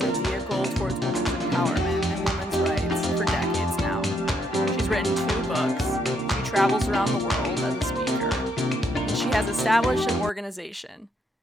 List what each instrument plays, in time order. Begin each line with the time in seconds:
Already playing: tine electric piano D#3 A#3 D4 F4, analog synth pad F4 D5 A#5
0.01 analog synth bass C3, analog synth lead A#4, finger snap, open hi-hat, cowbell
0.13 analog synth bass C2, tine electric piano D#3 A#3 D4 F4, closed hi-hat, shaker
0.25 analog synth bass C2, kick, clap, closed hi-hat, shaker
0.40 closed hi-hat, shaker
0.50 analog synth bass C3, tine electric piano D#3 A#3 D4 F4, open hi-hat
0.64 finger snap, closed hi-hat, shaker
0.76 analog synth bass C2, kick, closed hi-hat, swell, shaker
0.89 tine electric piano D#3 A#3 D4 F4, kick, closed hi-hat, shaker
1.02 analog synth bass C3, open hi-hat
1.14 analog synth bass C2, tine electric piano D#3 A#3 D4 F4, clap, closed hi-hat, shaker
1.26 analog synth bass C2, kick, snare, clap, closed hi-hat, shaker
1.39 tine electric piano D#3 A#3 D4 F4, snare, closed hi-hat, shaker
1.52 analog synth bass C3, snare, open hi-hat, cowbell
1.65 snare, shaker
1.76 analog synth bass F1, tine electric piano F3 A3 G4, clean electric guitar D#4 F4 G4 A4, analog synth lead G4, analog synth pad G4 D#5 F5 A5, kick, closed hi-hat, crash, sub drop, shaker
1.91 shaker
2.02 analog synth bass F2, finger snap, muted clean electric guitar stroke, open hi-hat, shaker
2.15 analog synth bass F1, tine electric piano F3 A3 D#4 G4, shaker
2.27 analog synth bass F1, kick, clap, closed hi-hat, shaker
2.41 muted clean electric guitar stroke, closed hi-hat, shaker
2.52 analog synth bass F2, tine electric piano F3 A3 D#4 G4, analog synth lead G4, muted clean electric guitar stroke, open hi-hat, shaker
2.66 analog synth lead G4, finger snap, muted clean electric guitar stroke, closed hi-hat, shaker
2.77 analog synth bass F1, muted clean electric guitar stroke, kick, closed hi-hat, shaker
2.91 tine electric piano F3 A3 D#4 G4, clean electric guitar D#4 F4 G4 A4, clap, shaker
3.03 analog synth bass F2, open hi-hat, shaker
3.17 analog synth bass F1, closed hi-hat, shaker
3.27 analog synth bass F1, clean electric guitar D#4 F4 G4 A4, kick, clap, closed hi-hat, shaker
3.41 tine electric piano F3 A3 D#4 G4, analog synth lead F4, finger snap, closed hi-hat, shaker
3.54 analog synth bass F2, open hi-hat, shaker
3.68 shaker
3.78 analog synth bass G1, tine electric piano F3 A3 C4 G4, clean electric guitar C4 F4 G4 A4, analog synth lead D4, analog synth pad G4 C5, kick, closed hi-hat, shaker
3.92 shaker
4.04 analog synth bass G2, finger snap, muted clean electric guitar stroke, open hi-hat, shaker
4.17 analog synth bass G1, tine electric piano F3 A3 C4 G4, shaker
4.29 analog synth bass G1, kick, clap, closed hi-hat, shaker
4.42 muted clean electric guitar stroke, closed hi-hat, shaker
4.53 analog synth bass G2, tine electric piano F3 A3 C4 G4, analog synth lead C4, muted clean electric guitar stroke, open hi-hat, shaker
4.66 analog synth lead C4, finger snap, muted clean electric guitar stroke, closed hi-hat, shaker
4.79 analog synth bass G1, muted clean electric guitar stroke, kick, closed hi-hat, shaker
4.91 tine electric piano F3 A3 C4 G4, clean electric guitar C4 F4 G4 A4, kick, shaker
5.04 analog synth bass G2, open hi-hat, shaker
5.18 analog synth bass G1, clap, closed hi-hat, shaker
5.28 analog synth bass G1, clean electric guitar C4 F4 G4 A4, kick, clap, closed hi-hat, shaker
5.42 tine electric piano F3 A3 C4 G4, closed hi-hat, shaker
5.54 analog synth bass C3, clean electric guitar D4 D#4 F4 A#4, analog synth pad A#4 D6, open hi-hat, shaker
5.69 shaker
5.79 analog synth bass C2, tine electric piano D#3 A#3 F4 D5, analog synth lead G4, kick, closed hi-hat, shaker
5.94 shaker
6.04 analog synth bass C3, finger snap, muted clean electric guitar stroke, open hi-hat, shaker
6.18 analog synth bass C2, tine electric piano D#3 A#3 D4 F4, shaker
6.30 analog synth bass C2, kick, clap, closed hi-hat, shaker
6.43 muted clean electric guitar stroke, closed hi-hat, shaker
6.55 analog synth bass C3, tine electric piano D#3 A#3 D4 F4, analog synth lead G4, muted clean electric guitar stroke, open hi-hat, shaker
6.68 analog synth lead G4, finger snap, muted clean electric guitar stroke, closed hi-hat, shaker
6.80 analog synth bass C2, muted clean electric guitar stroke, kick, closed hi-hat, shaker
6.94 tine electric piano D#3 A#3 F4 D5, clean electric guitar D4 D#4 F4 A#4, clap, shaker
7.06 analog synth bass C3, open hi-hat, shaker
7.20 analog synth bass C2, closed hi-hat, shaker
7.30 analog synth bass C2, clean electric guitar D4 D#4 F4 A#4, kick, clap, closed hi-hat, shaker
7.44 tine electric piano D#3 A#3 D4 F4, finger snap, closed hi-hat, shaker
7.56 analog synth bass C3, analog synth pad G5, open hi-hat, shaker
7.71 shaker
7.81 analog synth bass C2, tine electric piano D#3 A#3 F4 D5, clean electric guitar D4 D#4 F4 A#4, analog synth lead C5, kick, closed hi-hat, shaker
7.95 analog synth lead C5, closed hi-hat, shaker
8.07 analog synth bass C3, analog synth lead A#4, finger snap, open hi-hat, shaker
8.20 analog synth bass C2, tine electric piano D#3 A#3 D4 F4, shaker
8.32 analog synth bass C2, kick, clap, closed hi-hat, shaker
8.45 muted clean electric guitar stroke, closed hi-hat, shaker
8.57 analog synth bass C3, tine electric piano D#3 A#3 D4 F4, muted clean electric guitar stroke, open hi-hat, shaker
8.70 finger snap, muted clean electric guitar stroke, closed hi-hat, shaker
8.82 analog synth bass C2, muted clean electric guitar stroke, kick, closed hi-hat, shaker
8.95 tine electric piano D#3 A#3 D4 F4, clean electric guitar D4 D#4 F4 A#4, kick, closed hi-hat, shaker
9.08 analog synth bass C3, open hi-hat, shaker
9.21 analog synth bass C2, tine electric piano D#3 A#3 D4 F4, clap, closed hi-hat, shaker
9.33 analog synth bass C2, clean electric guitar D4 D#4 F4 A#4, kick, clap, closed hi-hat, shaker
9.46 tine electric piano D#3 A#3 F4 D5, closed hi-hat, shaker
9.58 analog synth bass C3, open hi-hat, shaker
9.72 shaker
9.83 analog synth bass F1, tine electric piano A3 D#4 G4, clean electric guitar D#4 F4 G4 A4, analog synth lead G4, analog synth pad A4 F5 D#6, kick, closed hi-hat, shaker
9.98 shaker
10.09 analog synth bass F2, finger snap, open hi-hat, cowbell, shaker
10.21 analog synth bass F1, tine electric piano F3 A3 D#4 G4, shaker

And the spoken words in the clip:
a vehicle towards women's empowerment and women's rights for decades now. She's written two books, she travels around the world as a speaker, and she has established an organization